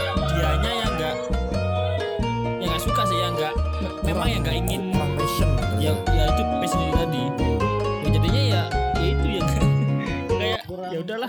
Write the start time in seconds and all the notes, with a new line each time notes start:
Already playing: F#4 A#4 C#5
0.16 C#2 C#3 D#5
0.42 F#4 A#4 C#5 D#5
0.62 F#4 A#4 C#5
0.78 F5
0.84 B1 B3 D#5
1.09 A#4 B4 D#5
1.30 B1 A#4 B4 D#5 F5
1.51 F#2 F#3 D#5
1.75 A#4 B4 D#5
1.98 G#4 A#4 B4 D#5
2.19 A#1 A#3 A#4
2.44 F4 A#4 D#5
2.65 A#1 F4 A#4 C#5 D#5
2.80 D#5
2.86 A#1 A#3 D5
3.12 F4 A#4 D5
3.33 F4 A#4 D5
3.56 D#2 D#3 D#5
3.65 D#5
3.73 D#5
3.81 D#4 F#4 A#4 D#5
3.90 D#5
3.97 D#5
4.02 D#2 D#4 F#4 A#4 D#5
4.12 D#5
4.17 D#5
4.25 A#1 A#3 D#5
4.33 D#5
4.50 D#4 F#4 A#4
4.72 D#4 F#4 A#4
4.93 F#1 F#3 F4 A#4
5.19 F#3 F4 A#4 C#5
5.39 F#1 F#3 F4 A#4 D#5
5.58 F#2 F#5
5.62 C#3 F5
5.85 F#3 F4 A#4
6.06 F#1 F4 F#4 A#4 F#5
6.27 D#2 D#3 F#4 D#5
6.51 C#4 D#4 F#4
6.72 D#2 C#4 D#4 F#4 C#5
6.92 A#2 D#3 B4
7.17 C#4 D#4 F#4
7.38 D#2 C#4 D#4 F#4 A#4
7.60 G#1 G#3 G#4 C5
7.80 D#5
7.84 F#4 G#4 C5 C#5
8.05 G#1 F#4 G#4 C5 D#5
8.28 G#2 D#3 F5
8.51 F#4 G#4 C5 F5
8.71 C2 F#4 G#4 C5 F#5
8.94 C#2 C#3 G#4 F5
9.19 B3 C#4 F4
9.40 C#2 B3 C#4 F4 D#5
9.60 C#3 G#3 C#5
9.87 B3 C#4 F4
10.06 F2 B3 C#4 F4 B4
10.29 F#2 F#3 F#4 A#4
10.52 C#5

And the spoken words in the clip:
dianya yang nggak yang nggak suka sih yang nggak me- memang yang nggak ingin kurang passion kali ya, ya. ya itu passion itu tadi. Hmm. ya jadinya ya ya itu yang ya kayak kurang, ya udahlah.